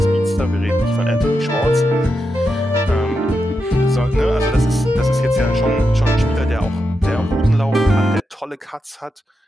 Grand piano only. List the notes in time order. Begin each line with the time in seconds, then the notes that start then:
Already playing: A#3 D4 F4 A#4
1.91 A#3 D4 E4 A4
3.16 A3 D4 D#4 F4
4.54 A3 D4 D#4 G4
5.65 A#3 D4 E4 A4
6.06 A#3 D4 E4 A4
7.31 A3 C4 D4 D#4 G4
7.72 A3 C4 D4 D#4 G4